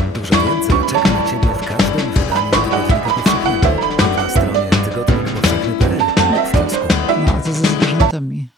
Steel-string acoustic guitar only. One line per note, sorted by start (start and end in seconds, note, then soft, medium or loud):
0.00 0.66 E2 loud
0.31 0.50 E3 medium
0.31 0.50 G3 medium
0.31 0.51 C#4 loud
0.31 0.49 E4 loud
0.50 0.70 C#4 medium
0.50 0.69 E4 medium
0.70 1.40 A2 medium
1.06 1.24 E3 loud
1.06 1.24 G3 medium
1.06 1.25 C#4 loud
1.06 1.23 E4 loud
1.24 1.43 C#4 soft
1.24 1.42 E4 soft
1.43 2.12 E2 medium
1.79 1.97 E3 medium
1.79 1.97 G3 loud
1.79 1.97 C#4 medium
1.79 1.97 E4 loud
1.98 2.16 C#4 soft
1.98 2.15 E4 medium
2.16 2.85 E2 loud
2.53 2.87 D3 medium
2.53 2.88 G#3 loud
2.53 2.88 B3 loud
2.53 2.88 E4 loud
2.90 3.59 B2 loud
3.26 3.43 D3 medium
3.26 3.44 G#3 loud
3.26 3.44 B3 medium
3.26 3.43 E4 medium
3.44 3.62 B3 soft
3.44 3.61 E4 medium
3.63 3.98 D3 medium
4.00 4.17 D3 loud
4.00 4.17 A3 medium
4.00 4.17 C4 loud
4.00 4.16 F#4 loud
4.17 4.35 C4 soft
4.17 4.34 F#4 medium
4.36 4.70 F#2 medium
4.72 5.07 B2 medium
5.08 5.77 A2 loud
5.44 5.62 E3 medium
5.44 5.62 G3 medium
5.44 5.62 C#4 loud
5.44 5.61 E4 loud
5.62 5.81 C#4 medium
5.62 5.80 E4 medium
5.81 6.16 D3 medium
6.17 6.35 D3 medium
6.17 6.35 A3 medium
6.17 6.35 C4 medium
6.17 6.34 F#4 loud
6.35 6.54 C4 medium
6.35 6.53 F#4 medium
6.54 7.23 E2 medium
6.90 7.08 D3 medium
6.90 7.08 G#3 loud
6.90 7.09 B3 loud
6.90 7.07 E4 loud
7.08 7.27 B3 medium
7.08 7.26 E4 medium
7.28 7.97 B2 loud
7.64 7.99 D3 medium
7.64 7.99 G#3 loud
7.64 7.99 B3 loud
7.64 7.99 E4 loud
8.01 8.11 A2 medium